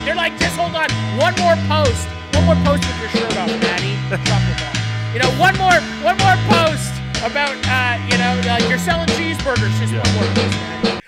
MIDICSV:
0, 0, Header, 1, 4, 480
1, 0, Start_track
1, 0, Tempo, 481155
1, 1846, Time_signature, 4, 2, 24, 8
1, 10974, End_track
2, 0, Start_track
2, 0, Title_t, "Upright bass"
2, 0, Program_c, 0, 32
2, 0, Note_on_c, 0, 38, 88
2, 389, Note_off_c, 0, 38, 0
2, 404, Note_on_c, 0, 40, 107
2, 699, Note_off_c, 0, 40, 0
2, 883, Note_on_c, 0, 45, 84
2, 1350, Note_off_c, 0, 45, 0
2, 1361, Note_on_c, 0, 43, 84
2, 1829, Note_off_c, 0, 43, 0
2, 1842, Note_on_c, 0, 40, 85
2, 2309, Note_off_c, 0, 40, 0
2, 2325, Note_on_c, 0, 41, 100
2, 2791, Note_off_c, 0, 41, 0
2, 2811, Note_on_c, 0, 40, 82
2, 3275, Note_off_c, 0, 40, 0
2, 3288, Note_on_c, 0, 38, 90
2, 3753, Note_off_c, 0, 38, 0
2, 3772, Note_on_c, 0, 36, 80
2, 4236, Note_off_c, 0, 36, 0
2, 4243, Note_on_c, 0, 35, 94
2, 4539, Note_off_c, 0, 35, 0
2, 4727, Note_on_c, 0, 33, 82
2, 5193, Note_off_c, 0, 33, 0
2, 5211, Note_on_c, 0, 36, 80
2, 5675, Note_off_c, 0, 36, 0
2, 5689, Note_on_c, 0, 38, 85
2, 6154, Note_off_c, 0, 38, 0
2, 6175, Note_on_c, 0, 33, 101
2, 6638, Note_off_c, 0, 33, 0
2, 6651, Note_on_c, 0, 36, 78
2, 7116, Note_off_c, 0, 36, 0
2, 7125, Note_on_c, 0, 38, 87
2, 7592, Note_off_c, 0, 38, 0
2, 7610, Note_on_c, 0, 43, 90
2, 8075, Note_off_c, 0, 43, 0
2, 8090, Note_on_c, 0, 42, 107
2, 8554, Note_off_c, 0, 42, 0
2, 8568, Note_on_c, 0, 41, 82
2, 9033, Note_off_c, 0, 41, 0
2, 9049, Note_on_c, 0, 43, 87
2, 9342, Note_off_c, 0, 43, 0
2, 9532, Note_on_c, 0, 45, 93
2, 9995, Note_off_c, 0, 45, 0
2, 10014, Note_on_c, 0, 43, 105
2, 10475, Note_off_c, 0, 43, 0
2, 10493, Note_on_c, 0, 38, 85
2, 10953, Note_off_c, 0, 38, 0
2, 10974, End_track
3, 0, Start_track
3, 0, Title_t, "Muted upright bass strokes"
3, 712, Note_on_c, 9, 29, 41
3, 811, Note_off_c, 9, 29, 0
3, 4547, Note_on_c, 9, 29, 42
3, 4647, Note_off_c, 9, 29, 0
3, 9367, Note_on_c, 9, 29, 39
3, 9467, Note_off_c, 9, 29, 0
3, 10974, End_track
4, 0, Start_track
4, 0, Title_t, "Drums"
4, 405, Note_on_c, 9, 36, 26
4, 406, Note_on_c, 9, 44, 70
4, 406, Note_on_c, 9, 51, 71
4, 505, Note_off_c, 9, 36, 0
4, 506, Note_off_c, 9, 44, 0
4, 506, Note_off_c, 9, 51, 0
4, 885, Note_on_c, 9, 36, 26
4, 886, Note_on_c, 9, 51, 64
4, 985, Note_off_c, 9, 36, 0
4, 986, Note_off_c, 9, 51, 0
4, 1202, Note_on_c, 9, 51, 45
4, 1301, Note_off_c, 9, 51, 0
4, 1364, Note_on_c, 9, 36, 22
4, 1366, Note_on_c, 9, 44, 63
4, 1366, Note_on_c, 9, 51, 70
4, 1464, Note_off_c, 9, 36, 0
4, 1465, Note_off_c, 9, 44, 0
4, 1465, Note_off_c, 9, 51, 0
4, 1845, Note_on_c, 9, 36, 25
4, 1845, Note_on_c, 9, 51, 61
4, 1945, Note_off_c, 9, 36, 0
4, 1945, Note_off_c, 9, 51, 0
4, 2325, Note_on_c, 9, 44, 55
4, 2325, Note_on_c, 9, 51, 73
4, 2326, Note_on_c, 9, 36, 28
4, 2425, Note_off_c, 9, 44, 0
4, 2425, Note_off_c, 9, 51, 0
4, 2426, Note_off_c, 9, 36, 0
4, 2645, Note_on_c, 9, 36, 61
4, 2647, Note_on_c, 9, 51, 47
4, 2744, Note_off_c, 9, 36, 0
4, 2747, Note_off_c, 9, 51, 0
4, 2810, Note_on_c, 9, 36, 23
4, 2815, Note_on_c, 9, 51, 73
4, 2910, Note_off_c, 9, 36, 0
4, 2915, Note_off_c, 9, 51, 0
4, 3132, Note_on_c, 9, 38, 43
4, 3232, Note_off_c, 9, 38, 0
4, 3291, Note_on_c, 9, 36, 19
4, 3293, Note_on_c, 9, 44, 52
4, 3293, Note_on_c, 9, 51, 69
4, 3391, Note_off_c, 9, 36, 0
4, 3393, Note_off_c, 9, 44, 0
4, 3393, Note_off_c, 9, 51, 0
4, 3455, Note_on_c, 9, 38, 31
4, 3554, Note_off_c, 9, 38, 0
4, 3608, Note_on_c, 9, 51, 47
4, 3611, Note_on_c, 9, 38, 47
4, 3707, Note_off_c, 9, 51, 0
4, 3711, Note_off_c, 9, 38, 0
4, 3766, Note_on_c, 9, 51, 64
4, 3769, Note_on_c, 9, 36, 23
4, 3866, Note_off_c, 9, 51, 0
4, 3869, Note_off_c, 9, 36, 0
4, 4245, Note_on_c, 9, 44, 67
4, 4245, Note_on_c, 9, 51, 85
4, 4249, Note_on_c, 9, 36, 23
4, 4345, Note_off_c, 9, 44, 0
4, 4345, Note_off_c, 9, 51, 0
4, 4349, Note_off_c, 9, 36, 0
4, 4567, Note_on_c, 9, 51, 53
4, 4667, Note_off_c, 9, 51, 0
4, 4732, Note_on_c, 9, 36, 27
4, 4733, Note_on_c, 9, 51, 66
4, 4831, Note_off_c, 9, 36, 0
4, 4833, Note_off_c, 9, 51, 0
4, 5212, Note_on_c, 9, 44, 66
4, 5212, Note_on_c, 9, 51, 75
4, 5213, Note_on_c, 9, 36, 20
4, 5312, Note_off_c, 9, 44, 0
4, 5312, Note_off_c, 9, 51, 0
4, 5313, Note_off_c, 9, 36, 0
4, 5529, Note_on_c, 9, 36, 54
4, 5534, Note_on_c, 9, 51, 47
4, 5629, Note_off_c, 9, 36, 0
4, 5634, Note_off_c, 9, 51, 0
4, 5693, Note_on_c, 9, 36, 30
4, 5695, Note_on_c, 9, 51, 71
4, 5793, Note_off_c, 9, 36, 0
4, 5794, Note_off_c, 9, 51, 0
4, 6174, Note_on_c, 9, 36, 28
4, 6176, Note_on_c, 9, 44, 71
4, 6176, Note_on_c, 9, 51, 77
4, 6273, Note_off_c, 9, 36, 0
4, 6275, Note_off_c, 9, 44, 0
4, 6275, Note_off_c, 9, 51, 0
4, 6488, Note_on_c, 9, 51, 47
4, 6489, Note_on_c, 9, 38, 72
4, 6587, Note_off_c, 9, 51, 0
4, 6588, Note_off_c, 9, 38, 0
4, 6649, Note_on_c, 9, 51, 61
4, 6651, Note_on_c, 9, 36, 25
4, 6749, Note_off_c, 9, 51, 0
4, 6751, Note_off_c, 9, 36, 0
4, 7126, Note_on_c, 9, 44, 61
4, 7126, Note_on_c, 9, 51, 68
4, 7131, Note_on_c, 9, 36, 24
4, 7226, Note_off_c, 9, 44, 0
4, 7226, Note_off_c, 9, 51, 0
4, 7231, Note_off_c, 9, 36, 0
4, 7448, Note_on_c, 9, 51, 50
4, 7548, Note_off_c, 9, 51, 0
4, 7613, Note_on_c, 9, 36, 26
4, 7613, Note_on_c, 9, 51, 65
4, 7712, Note_off_c, 9, 51, 0
4, 7713, Note_off_c, 9, 36, 0
4, 8088, Note_on_c, 9, 44, 62
4, 8088, Note_on_c, 9, 51, 87
4, 8092, Note_on_c, 9, 36, 28
4, 8188, Note_off_c, 9, 44, 0
4, 8188, Note_off_c, 9, 51, 0
4, 8192, Note_off_c, 9, 36, 0
4, 8405, Note_on_c, 9, 51, 50
4, 8505, Note_off_c, 9, 51, 0
4, 8573, Note_on_c, 9, 36, 23
4, 8575, Note_on_c, 9, 51, 66
4, 8576, Note_on_c, 9, 38, 37
4, 8673, Note_off_c, 9, 36, 0
4, 8675, Note_off_c, 9, 51, 0
4, 8676, Note_off_c, 9, 38, 0
4, 8890, Note_on_c, 9, 36, 57
4, 8990, Note_off_c, 9, 36, 0
4, 9054, Note_on_c, 9, 36, 18
4, 9055, Note_on_c, 9, 44, 63
4, 9055, Note_on_c, 9, 51, 68
4, 9056, Note_on_c, 9, 38, 38
4, 9154, Note_off_c, 9, 36, 0
4, 9155, Note_off_c, 9, 44, 0
4, 9155, Note_off_c, 9, 51, 0
4, 9156, Note_off_c, 9, 38, 0
4, 9370, Note_on_c, 9, 36, 60
4, 9371, Note_on_c, 9, 51, 49
4, 9470, Note_off_c, 9, 36, 0
4, 9471, Note_off_c, 9, 51, 0
4, 9534, Note_on_c, 9, 51, 62
4, 9535, Note_on_c, 9, 36, 25
4, 9633, Note_off_c, 9, 51, 0
4, 9635, Note_off_c, 9, 36, 0
4, 10016, Note_on_c, 9, 36, 27
4, 10022, Note_on_c, 9, 44, 69
4, 10022, Note_on_c, 9, 51, 82
4, 10115, Note_off_c, 9, 36, 0
4, 10122, Note_off_c, 9, 44, 0
4, 10122, Note_off_c, 9, 51, 0
4, 10180, Note_on_c, 9, 38, 28
4, 10279, Note_off_c, 9, 38, 0
4, 10329, Note_on_c, 9, 51, 51
4, 10337, Note_on_c, 9, 38, 48
4, 10429, Note_off_c, 9, 51, 0
4, 10437, Note_off_c, 9, 38, 0
4, 10492, Note_on_c, 9, 51, 68
4, 10493, Note_on_c, 9, 36, 21
4, 10592, Note_off_c, 9, 51, 0
4, 10593, Note_off_c, 9, 36, 0
4, 10807, Note_on_c, 9, 38, 53
4, 10906, Note_off_c, 9, 38, 0
4, 10974, End_track
0, 0, End_of_file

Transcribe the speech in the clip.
They're like, just hold on. One more post. One more post with your shirt off, Matty. Chocolate bar. You know, one more one more post about uh, you know, like you're selling cheeseburgers. Just Yeah. one more post, Matty.